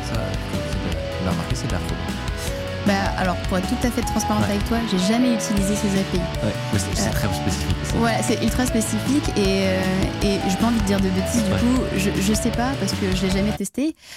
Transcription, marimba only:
0.07 0.14 D5 medium
0.17 0.56 E5 medium
0.55 0.94 D5 medium
0.94 1.13 C#5 loud
1.13 2.25 B4 medium
2.40 2.47 B4 medium
2.48 3.02 C#5 medium
2.99 3.05 E5 medium
3.05 3.23 F#5 loud
3.24 3.64 E5 loud
3.63 3.99 F#5 loud
4.03 4.21 G#5 loud
4.22 5.34 G#5 loud
5.01 5.20 E5 medium
5.21 5.60 C#5 medium
5.60 6.19 D5 loud
6.17 6.34 E5 medium
6.36 6.89 D5 loud
7.13 7.25 D5 medium
7.22 7.30 G#5 medium
7.32 8.08 F#5 loud
8.09 8.29 F#5 loud
8.28 8.68 D5 loud
8.69 9.22 E5 loud
9.25 9.45 F#5 loud
9.45 9.99 E5 loud
10.23 10.42 E5 loud
10.40 11.21 G5 loud
11.19 11.39 E5 loud
11.36 11.77 C#5 loud
11.76 12.36 D5 loud
12.33 12.47 E5 loud
12.46 12.54 C#5 medium
12.53 13.08 D5 loud
13.30 13.51 D5 loud
13.49 13.57 F#5 loud

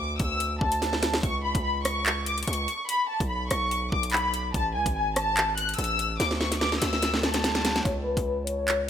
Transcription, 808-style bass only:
0.00 0.19 D2 loud
0.20 0.60 D2 loud
0.61 1.21 D2 loud
1.23 1.54 C#2 loud
1.55 2.44 C#2 loud
2.47 2.67 C#2 loud
3.20 3.50 B1 loud
3.51 3.91 B1 loud
3.92 4.52 B1 loud
4.54 4.77 A1 loud
4.75 4.85 C#2 loud
4.86 5.75 G#1 loud
5.78 6.18 A1 loud
6.20 6.79 D2 loud
6.82 7.81 D2 loud
7.85 8.16 C#2 loud
8.17 8.89 C#2 loud

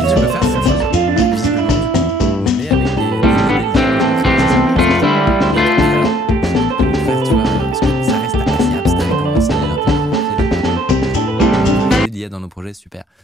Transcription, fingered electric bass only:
0.00 0.15 E2 loud
0.16 0.29 B2 loud
0.41 0.65 C2 medium
0.67 0.80 D2 loud
0.93 1.17 F2 medium
1.68 1.82 A1 loud
1.94 2.07 E2 loud
2.20 2.44 G2 loud
2.72 2.96 C2 loud
2.97 3.21 A2 medium
3.37 3.60 A1 medium
3.74 3.98 A2 loud
4.38 4.49 C2 loud
4.50 4.63 C2 medium
4.76 5.00 F2 loud
5.02 5.26 D3 medium
5.41 5.65 D2 medium
5.77 6.02 D3 medium
6.43 6.53 F2 medium
6.54 6.67 A1 medium
6.80 7.04 D2 loud
7.08 7.31 C3 loud
7.46 7.69 C2 medium
7.82 8.06 C3 loud
8.47 8.59 D2 loud
8.60 8.72 D2 medium
8.85 9.09 F2 loud
9.11 9.35 D3 medium
9.51 9.74 D2 medium
9.87 10.11 D3 medium
10.51 10.63 F2 loud
10.64 10.77 F2 medium
10.89 11.13 C2 loud
11.14 11.39 A2 medium
11.53 11.78 A1 medium
11.91 12.06 A2 medium

